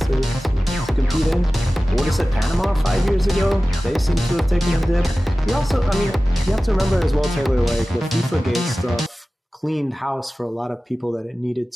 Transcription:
0.01 0.07 D#2 loud
0.01 kick loud
0.12 0.19 F1 medium
0.12 0.18 D#3 loud
0.23 0.32 A#2 loud
0.23 open hi-hat loud
0.34 0.38 C3 medium
0.45 0.51 F2 loud
0.45 kick loud
0.56 0.63 F2 medium
0.56 0.62 F#2 medium
0.67 0.74 D#1 medium
0.67 0.80 F3 loud
0.67 open hi-hat loud
0.78 0.84 G#2 medium
0.89 0.92 F2 medium
0.89 kick loud
1.00 1.06 F1 medium
1.00 1.12 F2 medium
1.10 1.17 F1 medium
1.10 1.17 D#2 loud
1.10 open hi-hat loud
1.22 1.35 F1 medium
1.22 1.25 F2 loud
1.32 1.39 D#2 loud
1.32 kick loud
1.44 1.50 F1 medium
1.44 1.50 D#3 loud
1.54 1.61 F1 loud
1.54 1.64 A#2 medium
1.54 kick medium
1.54 open hi-hat loud
1.66 1.72 F2 medium
1.66 1.69 C3 loud
1.76 1.83 F2 loud
1.76 kick loud
1.88 1.93 F#2 medium
1.98 2.05 F1 medium
1.98 2.11 F3 medium
1.98 kick medium
1.98 open hi-hat loud
2.09 2.16 F2 medium
2.09 2.15 G#2 medium
2.20 2.24 F2 medium
2.20 kick loud
2.32 2.44 F2 medium
2.42 2.48 D#2 loud
2.42 open hi-hat loud
2.53 2.60 D#1 loud
2.53 2.57 F2 loud
2.64 2.70 F2 medium
2.64 kick loud
2.75 2.81 F1 loud
2.75 2.81 D#3 medium
2.85 2.93 F1 medium
2.85 2.95 A#2 loud
2.85 open hi-hat loud
2.97 3.10 F1 medium
2.97 3.01 C3 loud
3.08 3.14 F2 loud
3.08 kick loud
3.19 3.25 F1 medium
3.19 3.25 F#2 medium
3.29 3.36 F1 loud
3.29 3.43 F3 loud
3.29 kick medium
3.29 open hi-hat loud
3.41 3.47 F2 medium
3.41 3.47 G#2 medium
3.51 3.55 F2 medium
3.51 kick loud
3.63 3.69 F1 medium
3.63 3.75 F2 medium
3.73 3.80 D#2 loud
3.73 open hi-hat loud
3.85 3.88 F2 medium
3.95 4.02 F2 medium
3.95 kick loud
4.07 4.13 F2 loud
4.07 4.13 D#3 loud
4.17 4.24 D#1 medium
4.17 4.27 A#2 loud
4.17 open hi-hat loud
4.29 4.32 C3 loud
4.39 4.45 F2 loud
4.39 kick loud
4.51 4.57 F1 loud
4.51 4.56 F#2 medium
4.61 4.68 F1 medium
4.61 4.74 F3 loud
4.61 open hi-hat loud
4.72 4.85 F1 medium
4.72 4.78 G#2 medium
4.83 4.87 F2 medium
4.83 kick loud
4.94 5.01 F1 medium
4.94 5.06 F2 medium
5.05 5.12 F1 loud
5.05 5.11 D#2 loud
5.05 kick medium
5.05 open hi-hat medium
5.16 5.22 F2 medium
5.16 5.20 F2 loud
5.27 5.33 F2 medium
5.27 kick loud
5.38 5.44 F1 medium
5.38 5.44 D#3 medium
5.48 5.58 A#2 medium
5.48 kick medium
5.48 open hi-hat loud
5.60 5.63 C3 medium
5.70 5.77 F2 loud
5.70 kick loud
5.82 5.88 F2 loud
5.82 5.88 F#2 medium
5.92 5.99 D#1 medium
5.92 6.05 F3 loud
5.92 open hi-hat loud
6.04 6.10 G#2 medium
6.14 6.18 F2 medium
6.14 kick loud
6.26 6.32 F1 loud
6.26 6.38 F2 medium
6.36 6.43 F1 medium
6.36 6.42 D#2 loud
6.36 open hi-hat medium
6.48 6.60 F1 medium
6.48 6.51 F2 loud
6.58 6.64 F2 medium
6.58 kick loud
6.69 6.76 F1 medium
6.69 6.75 D#3 loud
6.80 6.87 F1 loud
6.80 6.89 A#2 loud
6.80 kick medium
6.80 open hi-hat loud
6.91 6.98 F2 medium
6.91 6.95 C3 loud
7.02 7.08 F2 loud
7.02 kick loud
7.13 7.20 F1 medium
7.13 7.19 F#2 medium
7.24 7.37 F3 loud
7.24 open hi-hat loud
7.35 7.41 G#2 medium
7.46 7.49 F2 medium
7.46 kick loud
7.57 7.63 F2 loud
7.57 7.69 F2 medium
7.67 7.74 D#1 medium
7.67 7.74 D#2 loud
7.67 open hi-hat loud
7.79 7.82 F2 loud
7.89 7.96 F2 medium
8.01 8.07 D#3 loud
8.11 8.21 A#2 loud
8.11 open hi-hat loud
8.23 8.26 C3 loud
8.33 8.40 F2 loud
8.45 8.50 F#2 medium
8.55 8.68 F3 loud
8.55 open hi-hat loud
8.67 8.72 G#2 medium
8.77 8.81 F2 medium
8.89 8.94 F2 medium
8.99 9.05 D#3 medium
8.99 open hi-hat loud

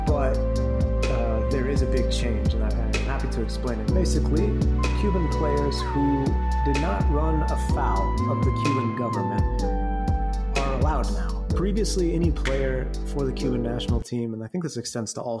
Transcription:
0.00 3.84 E3 medium
0.00 3.84 G4 medium
0.00 0.10 G5 loud
0.00 downlifter medium
0.05 0.57 A1 loud
0.05 0.49 A2 medium
0.05 3.85 G3 medium
0.05 0.49 A3 medium
0.05 7.65 A3 medium
0.05 3.85 C4 medium
0.05 0.50 C4 medium
0.05 0.50 G4 medium
0.05 3.41 C5 loud
0.05 kick loud
0.05 closed hi-hat medium
0.10 0.51 C5 medium
0.34 closed hi-hat medium
0.53 0.79 C2 loud
0.53 1.38 A2 medium
0.53 1.39 A3 medium
0.53 1.40 C4 medium
0.53 1.40 G4 medium
0.53 closed hi-hat medium
0.58 1.41 D5 medium
0.80 1.30 A1 loud
0.80 kick loud
0.80 closed hi-hat medium
1.03 snare loud
1.03 closed hi-hat medium
1.28 1.52 C2 loud
1.48 1.75 A1 loud
1.48 3.18 A2 medium
1.48 3.18 A3 medium
1.48 3.19 C4 medium
1.48 3.20 G4 medium
1.48 closed hi-hat medium
1.53 3.20 C5 loud
1.76 2.25 A1 loud
1.76 kick loud
1.76 closed hi-hat soft
1.97 closed hi-hat medium
2.24 2.44 C2 loud
2.45 3.85 A1 loud
2.45 kick loud
2.45 closed hi-hat medium
2.71 closed hi-hat medium
2.93 snare loud
2.93 closed hi-hat medium
3.20 closed hi-hat soft
3.67 closed hi-hat medium
3.86 4.59 B1 loud
3.86 4.29 B2 medium
3.86 7.65 D3 medium
3.86 9.56 F#3 medium
3.86 4.30 A3 medium
3.86 11.46 D4 medium
3.86 4.31 D4 medium
3.86 7.65 F#4 medium
3.86 4.31 F#4 medium
3.86 kick loud
3.86 closed hi-hat medium
3.91 4.32 B4 loud
4.15 closed hi-hat medium
4.34 5.19 B2 medium
4.34 5.20 A3 medium
4.34 5.20 D4 medium
4.34 5.21 F#4 medium
4.34 closed hi-hat medium
4.39 5.22 A4 loud
4.61 6.22 B1 loud
4.61 kick loud
4.61 closed hi-hat medium
4.78 4.86 C6 medium
4.83 5.81 B5 loud
4.83 snare loud
4.83 closed hi-hat medium
5.29 6.99 B2 medium
5.29 6.99 A3 medium
5.29 7.00 D4 medium
5.29 7.01 F#4 medium
5.29 closed hi-hat medium
5.34 7.01 B4 medium
5.57 closed hi-hat medium
5.78 6.27 A5 loud
5.78 closed hi-hat medium
6.26 6.97 B1 loud
6.26 7.18 A5 loud
6.26 kick medium
6.26 closed hi-hat medium
6.52 closed hi-hat medium
6.74 snare loud
6.74 closed hi-hat medium
7.00 7.67 B1 loud
7.00 kick medium
7.00 closed hi-hat soft
7.23 7.71 A5 loud
7.48 closed hi-hat medium
7.68 8.18 A1 loud
7.68 8.11 A2 medium
7.68 9.58 C3 medium
7.68 11.47 D3 medium
7.68 8.11 A3 medium
7.68 8.12 C4 medium
7.68 9.58 E4 medium
7.68 8.12 E4 medium
7.68 8.19 B5 loud
7.68 kick loud
7.68 closed hi-hat medium
7.72 8.13 F#4 medium
7.72 8.13 B4 medium
7.96 closed hi-hat medium
8.15 9.00 A2 medium
8.15 8.41 A2 loud
8.15 9.01 A3 medium
8.15 9.01 C4 medium
8.15 9.02 E4 medium
8.15 9.15 C6 loud
8.15 closed hi-hat medium
8.19 9.03 B3 medium
8.19 9.02 F#4 medium
8.43 8.88 A2 loud
8.43 kick loud
8.43 closed hi-hat medium
8.65 snare loud
8.65 closed hi-hat medium
9.10 9.59 A2 medium
9.10 9.59 A3 medium
9.10 9.60 C4 medium
9.10 9.60 E4 medium
9.10 9.61 F#4 medium
9.10 9.60 A5 loud
9.10 closed hi-hat medium
9.15 9.61 B4 medium
9.38 10.05 G1 loud
9.38 kick loud
9.38 closed hi-hat soft
9.58 11.29 F#3 medium
9.58 11.28 G3 medium
9.58 11.49 A3 medium
9.58 11.48 B3 medium
9.58 11.28 D4 medium
9.58 11.48 A4 medium
9.58 11.29 A4 medium
9.58 10.99 G5 loud
9.58 closed hi-hat medium
9.63 11.30 B4 medium
10.08 10.78 G1 loud
10.08 kick medium
10.08 closed hi-hat medium
10.33 closed hi-hat soft
10.55 snare loud
10.55 closed hi-hat medium
10.81 11.48 G1 loud
10.81 kick medium
10.81 closed hi-hat soft
11.04 open hi-hat medium
11.29 closed hi-hat medium
11.48 12.21 G1 loud
11.48 14.02 D3 medium
11.48 13.18 G3 medium
11.48 14.02 G3 medium
11.48 14.02 B3 medium
11.48 13.19 D4 medium
11.48 13.19 E4 medium
11.48 14.02 E4 medium
11.48 14.02 G4 medium
11.48 13.20 A4 medium
11.48 kick loud
11.48 closed hi-hat medium
11.53 13.20 B4 loud
11.77 closed hi-hat soft
11.99 closed hi-hat medium
12.23 13.84 G1 loud
12.23 kick medium
12.23 closed hi-hat medium
12.45 clap loud
12.45 closed hi-hat medium
12.94 closed hi-hat medium
13.19 closed hi-hat soft
13.39 14.02 G3 medium
13.39 14.02 D4 medium
13.39 14.02 E4 medium
13.39 14.02 A4 medium
13.39 closed hi-hat medium
13.44 14.02 B4 medium
13.88 14.02 G1 loud
13.88 kick medium
13.88 closed hi-hat medium

